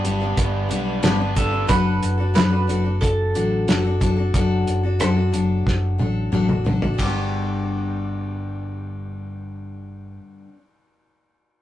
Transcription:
0.00 0.71 G2 medium
0.00 1.02 D4 medium
0.00 1.04 G4 medium
0.00 0.34 B4 medium
0.04 0.35 G1 medium
0.04 0.21 G3 medium
0.04 0.21 B3 medium
0.04 0.20 D4 medium
0.04 0.19 B4 medium
0.04 closed hi-hat medium
0.20 0.68 G3 soft
0.20 0.70 B3 soft
0.20 0.70 D4 soft
0.20 0.70 B4 medium
0.37 0.67 G1 medium
0.37 1.70 B3 medium
0.37 kick medium
0.37 closed hi-hat medium
0.69 1.00 B1 medium
0.69 1.02 G3 medium
0.69 1.02 B3 soft
0.69 1.03 D4 medium
0.69 1.03 B4 soft
0.69 closed hi-hat medium
1.02 1.66 G1 medium
1.02 1.19 G2 medium
1.02 1.20 D3 medium
1.02 1.20 G3 loud
1.02 1.19 B3 medium
1.02 1.19 D4 medium
1.02 1.18 B4 medium
1.02 snare loud
1.02 closed hi-hat medium
1.19 1.34 G3 soft
1.19 1.35 B3 soft
1.19 1.36 D4 soft
1.19 1.36 B4 soft
1.35 1.52 G3 medium
1.35 1.52 B3 medium
1.35 1.51 D4 medium
1.35 1.67 A4 medium
1.35 1.50 B4 medium
1.35 kick medium
1.35 closed hi-hat medium
1.51 1.67 G3 soft
1.51 1.68 B3 soft
1.51 1.67 D4 soft
1.51 1.69 B4 soft
1.67 1.99 F#1 medium
1.67 2.18 F#3 medium
1.67 2.19 D4 medium
1.67 2.18 F#4 medium
1.67 2.16 A4 medium
1.67 2.34 B4 medium
1.67 kick medium
1.67 closed hi-hat medium
2.03 2.33 F#1 medium
2.03 closed hi-hat soft
2.17 2.34 D4 soft
2.17 2.35 F#4 soft
2.17 2.35 A4 soft
2.34 2.66 F#2 medium
2.34 2.51 F#3 medium
2.34 2.52 D4 medium
2.34 2.50 F#4 medium
2.34 2.49 A4 medium
2.34 2.97 B4 medium
2.34 snare medium
2.34 closed hi-hat medium
2.50 2.67 D4 soft
2.50 2.68 F#4 soft
2.50 2.68 A4 soft
2.67 2.99 F#1 medium
2.67 2.85 F#3 soft
2.67 2.85 D4 soft
2.67 2.84 F#4 soft
2.67 2.82 A4 medium
2.67 closed hi-hat medium
2.83 3.34 D4 soft
2.83 3.35 F#4 soft
2.83 3.34 A4 soft
3.01 3.32 F#1 medium
3.01 6.28 A4 medium
3.01 kick medium
3.01 closed hi-hat medium
3.34 3.65 A1 medium
3.34 3.66 F#3 soft
3.34 3.68 D4 soft
3.34 3.68 F#4 soft
3.34 3.69 A4 medium
3.34 closed hi-hat soft
3.68 4.30 F#1 medium
3.68 3.84 F#3 medium
3.68 3.85 D4 medium
3.68 3.85 F#4 medium
3.68 3.83 A4 medium
3.68 snare medium
3.68 closed hi-hat medium
3.85 4.00 D4 soft
3.85 4.01 F#4 soft
3.85 4.01 A4 soft
4.00 4.17 F#3 medium
4.00 4.18 D4 medium
4.00 4.17 F#4 medium
4.00 4.15 A4 medium
4.00 kick medium
4.00 closed hi-hat medium
4.17 4.34 D4 soft
4.17 4.34 F#4 soft
4.17 4.34 A4 soft
4.34 4.64 F#1 medium
4.34 4.84 F#3 medium
4.34 4.84 D4 medium
4.34 4.84 F#4 medium
4.34 4.82 A4 medium
4.34 kick medium
4.34 closed hi-hat medium
4.67 4.98 F#1 medium
4.67 closed hi-hat soft
4.83 4.99 D4 soft
4.83 4.99 F#4 soft
4.83 5.00 A4 soft
4.99 5.31 F#2 medium
4.99 5.16 F#3 medium
4.99 5.17 D4 medium
4.99 5.16 F#4 medium
4.99 5.15 A4 medium
4.99 cross-stick medium
4.99 closed hi-hat medium
5.16 5.32 D4 soft
5.16 5.33 F#4 soft
5.16 5.33 A4 medium
5.32 5.64 F#1 medium
5.32 5.97 F#3 soft
5.32 5.98 D4 medium
5.32 5.99 F#4 medium
5.32 6.00 A4 medium
5.32 closed hi-hat medium
5.67 5.97 F#1 medium
5.67 kick medium
5.67 snare soft
5.98 6.30 A1 medium
5.98 6.31 F#3 soft
5.98 6.31 D4 medium
5.98 6.32 F#4 soft
5.98 6.33 A4 medium
5.98 high tom soft
6.32 6.95 A1 medium
6.32 6.49 F#3 medium
6.32 6.49 D4 medium
6.32 6.49 F#4 medium
6.32 6.47 A4 medium
6.32 mid tom medium
6.48 6.65 D4 soft
6.48 6.65 F#4 soft
6.48 6.65 A4 soft
6.48 mid tom medium
6.64 6.82 F#3 medium
6.64 6.82 D4 medium
6.64 6.82 F#4 medium
6.64 6.81 A4 medium
6.64 floor tom medium
6.82 7.00 D4 soft
6.82 6.99 F#4 soft
6.82 6.99 A4 soft
6.82 floor tom medium
6.94 10.44 G2 medium
6.94 10.48 D3 medium
6.98 10.18 G1 medium
6.98 10.51 G3 medium
6.98 10.17 G4 medium
6.98 kick medium
6.98 ride medium
7.04 10.54 B3 medium
7.04 10.56 D4 medium
7.08 10.58 G4 medium

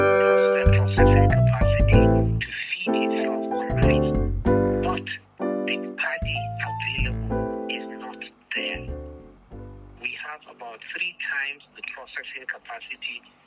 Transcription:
0.00 1.30 G3 loud
0.00 1.31 B4 loud
0.66 0.99 G2 medium
0.97 1.24 G1 medium
0.97 1.21 G3 medium
0.97 1.21 B3 medium
0.97 1.22 D4 medium
0.97 1.22 F4 medium
0.97 1.22 B4 medium
0.97 1.15 G5 medium
1.16 1.29 F5 medium
1.30 1.45 B1 medium
1.30 1.59 E5 medium
1.61 1.77 G1 medium
1.61 1.91 D5 medium
1.80 1.91 G#1 medium
1.92 2.35 A1 loud
1.92 2.16 A3 medium
1.92 2.16 C4 medium
1.92 2.16 E4 medium
1.92 2.17 G4 medium
1.92 2.17 B4 medium
2.86 3.76 A3 medium
2.86 3.77 C4 medium
2.86 3.77 E4 medium
2.86 3.18 G4 medium
2.86 3.20 A4 medium
3.19 3.50 G4 soft
3.19 3.49 E5 medium
3.51 3.69 B4 medium
3.51 3.68 G5 medium
3.70 3.81 B1 medium
3.70 4.00 G4 soft
3.70 4.00 E5 medium
3.82 4.09 D2 loud
3.82 4.21 A3 medium
3.82 4.21 C4 medium
3.82 4.21 D4 medium
3.82 4.22 F#4 medium
3.82 4.22 C5 medium
4.14 4.41 F#1 medium
4.45 4.88 G1 medium
4.45 4.92 G3 medium
4.45 4.92 B3 medium
4.45 4.92 D4 medium
4.45 4.92 F4 medium
4.45 4.93 B4 medium
5.39 5.86 G3 medium
5.39 5.86 B3 medium
5.39 5.87 D4 medium
5.39 5.87 F4 medium
5.39 5.87 D5 medium
6.04 6.33 E5 medium
6.22 6.94 A1 medium
6.35 6.65 F5 medium
6.66 6.96 A5 medium
6.98 7.40 A1 medium
7.30 8.19 A3 medium
7.30 8.19 C4 medium
7.30 8.19 E4 medium
7.30 8.20 G4 medium
7.30 8.20 B4 medium
8.55 8.79 A3 medium
8.55 8.80 C4 medium
8.55 8.80 D4 medium
8.55 8.80 F#4 medium
8.55 8.80 C5 medium
8.74 8.86 B1 medium
8.87 9.14 D2 medium
8.87 9.26 A3 medium
8.87 9.27 C4 medium
8.87 9.27 D4 medium
8.87 9.27 F#4 medium
8.87 9.27 C5 medium
9.20 9.46 F#1 medium
9.50 9.93 G1 loud
9.50 9.97 G3 medium
9.50 9.97 B3 medium
9.50 9.97 D4 medium
9.50 9.98 F4 medium
9.50 9.59 A4 medium
9.58 10.01 B4 medium
10.45 10.69 G3 medium
10.45 10.69 B3 medium
10.45 10.70 D4 medium
10.45 10.70 F4 medium
10.45 10.70 A4 medium
11.08 11.26 E5 medium
11.27 11.38 A1 medium
11.27 11.40 F4 soft
11.27 11.40 D5 medium
11.27 11.39 F5 medium
11.40 11.58 A4 medium
11.40 11.58 F5 medium
11.40 11.69 G5 medium
11.59 11.72 G4 medium
11.59 11.71 E5 medium
11.72 11.89 F4 medium
11.72 11.89 D5 medium
11.72 12.01 B5 medium
11.90 12.21 D4 soft
11.90 12.20 B4 soft

